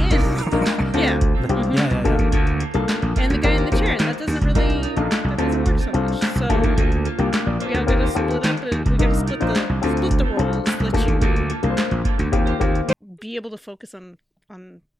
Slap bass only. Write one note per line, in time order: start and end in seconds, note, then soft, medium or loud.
0.11 0.40 C2 loud
0.52 0.62 A#1 medium
0.80 0.90 C2 medium
0.94 1.33 D2 loud
1.49 1.69 C2 medium
1.91 2.01 C2 medium
2.05 2.15 D2 medium
2.19 2.29 D#2 medium
2.33 2.62 D2 loud
2.75 2.84 C2 medium
3.02 3.12 A#1 medium
3.30 3.40 D2 medium
3.44 3.63 D#2 medium
3.72 3.91 D#2 medium
4.00 4.09 D#3 medium
4.27 4.37 D#2 loud
4.41 4.51 C#2 medium
4.55 4.84 C2 loud
4.97 5.06 A#1 medium
5.24 5.34 C2 medium
5.38 5.77 D2 loud
5.94 6.13 C2 medium
6.35 6.45 C2 medium
6.50 6.59 D2 medium
6.63 6.73 D#2 medium
6.78 7.07 D2 loud
7.19 7.29 C2 loud
7.46 7.56 A#1 medium
7.74 7.84 D2 medium
7.88 8.08 D#2 loud
8.16 8.36 D#2 loud
8.44 8.53 D#3 medium
8.71 8.81 D#2 medium
8.86 8.95 C#2 medium
9.00 9.29 C2 loud
9.42 9.51 A#1 medium
9.69 9.79 C2 medium
9.83 10.22 D2 loud
10.39 10.58 C2 medium
10.80 10.90 C2 medium
10.94 11.04 D2 medium
11.08 11.18 D#2 medium
11.22 11.51 D2 loud
11.63 11.73 C2 medium
11.91 12.01 A#1 medium
12.19 12.29 D2 medium
12.33 12.52 D#2 loud
12.61 12.80 D#2 loud
12.88 12.93 D#3 loud